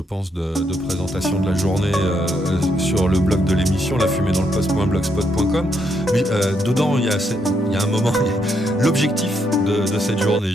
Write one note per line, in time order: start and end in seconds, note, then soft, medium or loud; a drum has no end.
0.55 6.04 D2 medium
0.55 6.04 C#3 medium
0.55 6.04 F#3 medium
0.55 0.88 C#4 medium
0.55 6.04 E4 medium
0.55 cabasa soft
0.73 cabasa soft
0.90 cabasa medium
1.08 cabasa soft
1.25 1.44 D4 medium
1.25 cabasa soft
1.59 cabasa medium
1.76 cabasa soft
1.93 2.25 C#5 medium
1.93 cabasa soft
2.28 cabasa medium
2.46 cabasa soft
2.62 2.95 C#4 medium
2.62 cabasa soft
2.97 cabasa medium
3.15 cabasa soft
3.31 3.50 D4 medium
3.31 cabasa soft
3.49 cabasa soft
3.66 cabasa medium
3.83 cabasa soft
4.00 4.32 C#5 loud
4.00 cabasa soft
4.35 cabasa medium
4.52 cabasa soft
4.69 5.02 C#4 medium
4.69 cabasa soft
5.04 cabasa medium
5.21 cabasa soft
5.38 5.58 D4 medium
5.38 cabasa soft
5.73 cabasa medium
5.91 cabasa soft
6.07 10.39 A2 medium
6.07 10.39 G3 medium
6.07 10.39 B3 medium
6.07 10.39 D4 medium
6.07 6.38 B4 medium
6.07 cabasa soft
6.25 cabasa soft
6.42 cabasa medium
6.60 cabasa soft
6.76 7.09 B3 medium
6.76 cabasa soft
7.11 cabasa medium
7.29 cabasa soft
7.45 7.64 D4 medium
7.45 cabasa soft
7.80 cabasa medium
7.98 cabasa soft
8.14 8.46 B4 loud
8.14 cabasa soft
8.49 cabasa medium
8.66 cabasa soft
8.83 9.16 B3 medium
8.83 cabasa soft
9.01 cabasa soft
9.18 cabasa medium
9.36 cabasa soft
9.52 9.71 D4 medium
9.52 cabasa soft
9.87 cabasa medium
10.04 cabasa soft
10.21 10.39 B4 loud
10.21 cabasa soft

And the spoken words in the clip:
pense, de, de présentation de la journée euh, euh, sur le blog de l'émission, la fumée dans le poste.blogspot.com. Mais euh, dedans, il y a, il y a un moment, l'objectif de, de cette journée.